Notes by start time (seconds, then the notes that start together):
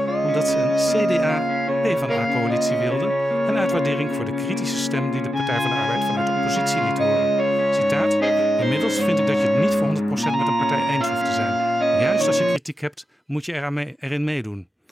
Already playing: C#3 G#3 C#4
0.07 F4 D#5
0.28 C#4
0.48 C#3
0.68 C#4
0.88 A#3
1.10 C#4
1.28 F4 F5
1.49 C#4
1.68 C#3 C#5
1.89 C#4
2.08 A#3 A#4 C#5 F5
2.29 C#4
2.50 F4 D#5
2.70 C#4
2.90 C#3 C#5
3.10 C#4
3.31 A#3
3.51 C#4
3.71 F4
3.92 C#4
4.11 C#3
4.33 C#4
4.51 A#3
4.73 C#4
4.93 F4
5.14 C#4
5.33 C#3 G#5
5.55 F4
5.75 C#4
5.95 G#3
6.17 F4 F5
6.37 C#4
6.56 C#3
6.77 F4
6.98 C#4 D#5
7.17 G#3
7.38 F4 C#5
7.59 C#4
7.79 G#2
8.00 D#4
8.20 C#4 G#4 C5 D#5
8.39 G#3
8.59 D#4
8.63 C5
8.80 C#4
8.96 G#2 C5
9.03 C#5
9.19 D#4
9.39 C#4
9.58 G#3
9.99 G#2
10.18 A#2
10.23 A#5
10.29 G#5
10.35 F4 A#5
10.59 C#4
10.80 A#3
11.01 F4 F5
11.21 C#4
11.40 A#2
11.60 F4
11.81 C#4 D#5
12.00 A#3
12.19 D#3 C#5
12.40 F3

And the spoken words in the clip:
omdat ze een CDA PvdA-coalitie wilden en uit waardering voor de kritische stem die de Partij van de Arbeid vanuit de oppositie liet horen. Citaat: Inmiddels vind ik dat je het niet voor 100% met een partij eens hoeft te zijn. Juist als je kritiek hebt, moet je eraan erin meedoen.